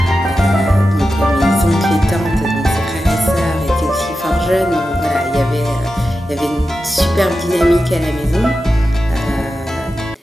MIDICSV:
0, 0, Header, 1, 4, 480
1, 0, Start_track
1, 0, Key_signature, -1, "minor"
1, 0, Tempo, 413223
1, 447, Time_signature, 4, 2, 24, 8
1, 11784, End_track
2, 0, Start_track
2, 0, Title_t, "Steel pan"
2, 0, Program_c, 0, 114
2, 0, Note_on_c, 0, 84, 96
2, 127, Note_on_c, 0, 82, 99
2, 131, Note_off_c, 0, 84, 0
2, 276, Note_off_c, 0, 82, 0
2, 291, Note_on_c, 0, 79, 92
2, 454, Note_off_c, 0, 79, 0
2, 457, Note_on_c, 0, 77, 105
2, 616, Note_off_c, 0, 77, 0
2, 620, Note_on_c, 0, 76, 86
2, 778, Note_off_c, 0, 76, 0
2, 785, Note_on_c, 0, 74, 78
2, 1222, Note_off_c, 0, 74, 0
2, 1415, Note_on_c, 0, 74, 93
2, 1651, Note_on_c, 0, 77, 87
2, 1657, Note_off_c, 0, 74, 0
2, 2136, Note_on_c, 0, 79, 99
2, 2141, Note_off_c, 0, 77, 0
2, 2618, Note_on_c, 0, 81, 78
2, 2623, Note_off_c, 0, 79, 0
2, 2829, Note_off_c, 0, 81, 0
2, 2843, Note_on_c, 0, 81, 94
2, 2951, Note_off_c, 0, 81, 0
2, 3080, Note_on_c, 0, 79, 81
2, 3567, Note_on_c, 0, 77, 81
2, 3575, Note_off_c, 0, 79, 0
2, 3805, Note_on_c, 0, 73, 71
2, 3811, Note_off_c, 0, 77, 0
2, 4027, Note_off_c, 0, 73, 0
2, 4293, Note_on_c, 0, 72, 78
2, 4520, Note_on_c, 0, 74, 77
2, 4535, Note_off_c, 0, 72, 0
2, 5004, Note_on_c, 0, 77, 78
2, 5016, Note_off_c, 0, 74, 0
2, 5073, Note_off_c, 0, 77, 0
2, 5087, Note_on_c, 0, 77, 49
2, 5170, Note_off_c, 0, 77, 0
2, 5184, Note_on_c, 0, 77, 61
2, 5256, Note_off_c, 0, 77, 0
2, 5270, Note_on_c, 0, 77, 56
2, 5343, Note_off_c, 0, 77, 0
2, 5356, Note_on_c, 0, 77, 60
2, 5431, Note_off_c, 0, 77, 0
2, 5445, Note_on_c, 0, 77, 47
2, 5520, Note_off_c, 0, 77, 0
2, 5534, Note_on_c, 0, 77, 58
2, 5596, Note_off_c, 0, 77, 0
2, 5610, Note_on_c, 0, 77, 51
2, 5691, Note_off_c, 0, 77, 0
2, 5705, Note_on_c, 0, 77, 58
2, 5787, Note_off_c, 0, 77, 0
2, 5801, Note_on_c, 0, 77, 55
2, 5884, Note_off_c, 0, 77, 0
2, 5984, Note_on_c, 0, 77, 80
2, 7369, Note_off_c, 0, 77, 0
2, 8108, Note_on_c, 0, 73, 77
2, 8345, Note_on_c, 0, 74, 67
2, 8365, Note_off_c, 0, 73, 0
2, 8837, Note_on_c, 0, 76, 87
2, 8851, Note_off_c, 0, 74, 0
2, 9792, Note_off_c, 0, 76, 0
2, 9806, Note_on_c, 0, 76, 84
2, 11200, Note_off_c, 0, 76, 0
2, 11784, End_track
3, 0, Start_track
3, 0, Title_t, "Cavaquinho"
3, 0, Program_c, 1, 24
3, 72, Note_on_c, 1, 64, 66
3, 82, Note_on_c, 1, 67, 66
3, 95, Note_on_c, 1, 70, 74
3, 296, Note_off_c, 1, 64, 0
3, 301, Note_off_c, 1, 67, 0
3, 307, Note_off_c, 1, 70, 0
3, 428, Note_on_c, 1, 62, 70
3, 441, Note_on_c, 1, 67, 66
3, 455, Note_on_c, 1, 70, 73
3, 869, Note_off_c, 1, 62, 0
3, 875, Note_off_c, 1, 67, 0
3, 883, Note_off_c, 1, 70, 0
3, 1154, Note_on_c, 1, 62, 77
3, 1164, Note_on_c, 1, 67, 70
3, 1177, Note_on_c, 1, 70, 83
3, 1232, Note_off_c, 1, 62, 0
3, 1237, Note_off_c, 1, 67, 0
3, 1244, Note_off_c, 1, 70, 0
3, 1272, Note_on_c, 1, 62, 70
3, 1280, Note_on_c, 1, 67, 67
3, 1290, Note_on_c, 1, 70, 80
3, 1495, Note_off_c, 1, 62, 0
3, 1499, Note_off_c, 1, 67, 0
3, 1503, Note_off_c, 1, 70, 0
3, 1630, Note_on_c, 1, 62, 67
3, 1641, Note_on_c, 1, 67, 62
3, 1654, Note_on_c, 1, 70, 81
3, 1853, Note_off_c, 1, 62, 0
3, 1859, Note_off_c, 1, 67, 0
3, 1865, Note_off_c, 1, 70, 0
3, 1987, Note_on_c, 1, 62, 76
3, 2004, Note_on_c, 1, 67, 61
3, 2012, Note_on_c, 1, 70, 77
3, 2212, Note_off_c, 1, 62, 0
3, 2220, Note_off_c, 1, 67, 0
3, 2224, Note_off_c, 1, 70, 0
3, 2345, Note_on_c, 1, 64, 68
3, 2355, Note_on_c, 1, 69, 69
3, 2367, Note_on_c, 1, 73, 83
3, 2786, Note_off_c, 1, 64, 0
3, 2791, Note_off_c, 1, 69, 0
3, 2797, Note_off_c, 1, 73, 0
3, 3075, Note_on_c, 1, 64, 69
3, 3087, Note_on_c, 1, 69, 70
3, 3096, Note_on_c, 1, 73, 84
3, 3151, Note_off_c, 1, 64, 0
3, 3157, Note_off_c, 1, 69, 0
3, 3162, Note_off_c, 1, 73, 0
3, 3190, Note_on_c, 1, 64, 71
3, 3203, Note_on_c, 1, 69, 67
3, 3213, Note_on_c, 1, 73, 88
3, 3412, Note_off_c, 1, 64, 0
3, 3418, Note_off_c, 1, 69, 0
3, 3423, Note_off_c, 1, 73, 0
3, 3545, Note_on_c, 1, 64, 61
3, 3558, Note_on_c, 1, 69, 65
3, 3571, Note_on_c, 1, 76, 83
3, 3770, Note_off_c, 1, 64, 0
3, 3776, Note_off_c, 1, 69, 0
3, 3783, Note_off_c, 1, 76, 0
3, 3908, Note_on_c, 1, 64, 72
3, 3919, Note_on_c, 1, 69, 62
3, 3929, Note_on_c, 1, 73, 71
3, 4131, Note_off_c, 1, 64, 0
3, 4137, Note_off_c, 1, 69, 0
3, 4142, Note_off_c, 1, 73, 0
3, 4272, Note_on_c, 1, 65, 54
3, 4279, Note_on_c, 1, 69, 53
3, 4289, Note_on_c, 1, 74, 58
3, 4493, Note_off_c, 1, 65, 0
3, 4497, Note_off_c, 1, 69, 0
3, 4502, Note_off_c, 1, 74, 0
3, 4637, Note_on_c, 1, 65, 53
3, 4647, Note_on_c, 1, 69, 50
3, 4662, Note_on_c, 1, 74, 60
3, 4784, Note_off_c, 1, 65, 0
3, 4788, Note_off_c, 1, 69, 0
3, 4796, Note_off_c, 1, 74, 0
3, 4876, Note_on_c, 1, 65, 53
3, 4885, Note_on_c, 1, 69, 50
3, 4898, Note_on_c, 1, 72, 56
3, 5239, Note_off_c, 1, 65, 0
3, 5244, Note_off_c, 1, 69, 0
3, 5250, Note_off_c, 1, 72, 0
3, 5480, Note_on_c, 1, 65, 57
3, 5492, Note_on_c, 1, 69, 52
3, 5502, Note_on_c, 1, 72, 59
3, 5698, Note_off_c, 1, 65, 0
3, 5704, Note_off_c, 1, 69, 0
3, 5709, Note_off_c, 1, 72, 0
3, 5834, Note_on_c, 1, 65, 60
3, 5851, Note_on_c, 1, 69, 50
3, 5859, Note_on_c, 1, 74, 68
3, 6055, Note_off_c, 1, 65, 0
3, 6064, Note_off_c, 1, 69, 0
3, 6068, Note_off_c, 1, 74, 0
3, 6198, Note_on_c, 1, 65, 54
3, 6210, Note_on_c, 1, 70, 52
3, 6220, Note_on_c, 1, 74, 64
3, 6417, Note_off_c, 1, 65, 0
3, 6423, Note_off_c, 1, 70, 0
3, 6429, Note_off_c, 1, 74, 0
3, 6563, Note_on_c, 1, 65, 66
3, 6576, Note_on_c, 1, 70, 58
3, 6582, Note_on_c, 1, 74, 67
3, 6708, Note_off_c, 1, 65, 0
3, 6714, Note_off_c, 1, 70, 0
3, 6718, Note_off_c, 1, 74, 0
3, 6792, Note_on_c, 1, 65, 63
3, 6806, Note_on_c, 1, 70, 62
3, 6818, Note_on_c, 1, 74, 77
3, 7159, Note_off_c, 1, 65, 0
3, 7165, Note_off_c, 1, 70, 0
3, 7171, Note_off_c, 1, 74, 0
3, 7400, Note_on_c, 1, 65, 61
3, 7410, Note_on_c, 1, 70, 63
3, 7422, Note_on_c, 1, 74, 77
3, 7619, Note_off_c, 1, 65, 0
3, 7624, Note_off_c, 1, 70, 0
3, 7630, Note_off_c, 1, 74, 0
3, 7761, Note_on_c, 1, 65, 64
3, 7775, Note_on_c, 1, 70, 71
3, 7781, Note_on_c, 1, 76, 75
3, 7980, Note_off_c, 1, 65, 0
3, 7987, Note_off_c, 1, 70, 0
3, 7990, Note_off_c, 1, 76, 0
3, 8118, Note_on_c, 1, 64, 61
3, 8126, Note_on_c, 1, 68, 58
3, 8140, Note_on_c, 1, 71, 61
3, 8339, Note_off_c, 1, 64, 0
3, 8342, Note_off_c, 1, 68, 0
3, 8350, Note_off_c, 1, 71, 0
3, 8475, Note_on_c, 1, 64, 56
3, 8492, Note_on_c, 1, 68, 51
3, 8501, Note_on_c, 1, 71, 61
3, 8625, Note_off_c, 1, 64, 0
3, 8633, Note_off_c, 1, 68, 0
3, 8638, Note_off_c, 1, 71, 0
3, 8718, Note_on_c, 1, 64, 59
3, 8727, Note_on_c, 1, 68, 52
3, 8745, Note_on_c, 1, 71, 62
3, 9082, Note_off_c, 1, 64, 0
3, 9087, Note_off_c, 1, 68, 0
3, 9096, Note_off_c, 1, 71, 0
3, 9318, Note_on_c, 1, 64, 57
3, 9326, Note_on_c, 1, 68, 49
3, 9340, Note_on_c, 1, 73, 62
3, 9539, Note_off_c, 1, 64, 0
3, 9543, Note_off_c, 1, 68, 0
3, 9550, Note_off_c, 1, 73, 0
3, 9676, Note_on_c, 1, 64, 59
3, 9689, Note_on_c, 1, 68, 55
3, 9696, Note_on_c, 1, 71, 65
3, 9898, Note_off_c, 1, 64, 0
3, 9904, Note_off_c, 1, 68, 0
3, 9908, Note_off_c, 1, 71, 0
3, 10042, Note_on_c, 1, 64, 57
3, 10051, Note_on_c, 1, 69, 53
3, 10062, Note_on_c, 1, 73, 58
3, 10261, Note_off_c, 1, 64, 0
3, 10265, Note_off_c, 1, 69, 0
3, 10270, Note_off_c, 1, 73, 0
3, 10389, Note_on_c, 1, 64, 68
3, 10401, Note_on_c, 1, 69, 60
3, 10411, Note_on_c, 1, 73, 72
3, 10542, Note_off_c, 1, 64, 0
3, 10548, Note_off_c, 1, 69, 0
3, 10553, Note_off_c, 1, 73, 0
3, 10634, Note_on_c, 1, 64, 63
3, 10644, Note_on_c, 1, 69, 60
3, 10654, Note_on_c, 1, 73, 78
3, 11000, Note_off_c, 1, 64, 0
3, 11005, Note_off_c, 1, 69, 0
3, 11010, Note_off_c, 1, 73, 0
3, 11230, Note_on_c, 1, 64, 65
3, 11243, Note_on_c, 1, 69, 60
3, 11253, Note_on_c, 1, 76, 78
3, 11454, Note_off_c, 1, 64, 0
3, 11461, Note_off_c, 1, 69, 0
3, 11466, Note_off_c, 1, 76, 0
3, 11587, Note_on_c, 1, 64, 72
3, 11602, Note_on_c, 1, 69, 63
3, 11612, Note_on_c, 1, 73, 76
3, 11784, Note_off_c, 1, 64, 0
3, 11784, Note_off_c, 1, 69, 0
3, 11784, Note_off_c, 1, 73, 0
3, 11784, End_track
4, 0, Start_track
4, 0, Title_t, "Upright bass"
4, 0, Program_c, 2, 32
4, 0, Note_on_c, 2, 41, 86
4, 339, Note_off_c, 2, 41, 0
4, 439, Note_on_c, 2, 43, 100
4, 722, Note_off_c, 2, 43, 0
4, 807, Note_on_c, 2, 43, 95
4, 1086, Note_off_c, 2, 43, 0
4, 1171, Note_on_c, 2, 38, 93
4, 1541, Note_off_c, 2, 38, 0
4, 1643, Note_on_c, 2, 43, 99
4, 1830, Note_off_c, 2, 43, 0
4, 1876, Note_on_c, 2, 43, 87
4, 2252, Note_off_c, 2, 43, 0
4, 2350, Note_on_c, 2, 45, 100
4, 2635, Note_off_c, 2, 45, 0
4, 2708, Note_on_c, 2, 45, 101
4, 2993, Note_off_c, 2, 45, 0
4, 3078, Note_on_c, 2, 40, 99
4, 3452, Note_off_c, 2, 40, 0
4, 3545, Note_on_c, 2, 45, 94
4, 3738, Note_off_c, 2, 45, 0
4, 3791, Note_on_c, 2, 39, 89
4, 4168, Note_off_c, 2, 39, 0
4, 4272, Note_on_c, 2, 38, 71
4, 4836, Note_off_c, 2, 38, 0
4, 5010, Note_on_c, 2, 38, 75
4, 5101, Note_off_c, 2, 38, 0
4, 5131, Note_on_c, 2, 33, 64
4, 5594, Note_off_c, 2, 33, 0
4, 5727, Note_on_c, 2, 41, 69
4, 6099, Note_off_c, 2, 41, 0
4, 6206, Note_on_c, 2, 34, 79
4, 6765, Note_off_c, 2, 34, 0
4, 6933, Note_on_c, 2, 34, 78
4, 7024, Note_off_c, 2, 34, 0
4, 7039, Note_on_c, 2, 41, 69
4, 7508, Note_off_c, 2, 41, 0
4, 7644, Note_on_c, 2, 39, 72
4, 8018, Note_off_c, 2, 39, 0
4, 8133, Note_on_c, 2, 40, 88
4, 8690, Note_off_c, 2, 40, 0
4, 8850, Note_on_c, 2, 40, 76
4, 8942, Note_off_c, 2, 40, 0
4, 8969, Note_on_c, 2, 35, 68
4, 9434, Note_off_c, 2, 35, 0
4, 9569, Note_on_c, 2, 34, 76
4, 9941, Note_off_c, 2, 34, 0
4, 10053, Note_on_c, 2, 33, 86
4, 10610, Note_off_c, 2, 33, 0
4, 10770, Note_on_c, 2, 33, 72
4, 10863, Note_off_c, 2, 33, 0
4, 10893, Note_on_c, 2, 40, 64
4, 11356, Note_off_c, 2, 40, 0
4, 11475, Note_on_c, 2, 33, 69
4, 11784, Note_off_c, 2, 33, 0
4, 11784, End_track
0, 0, End_of_file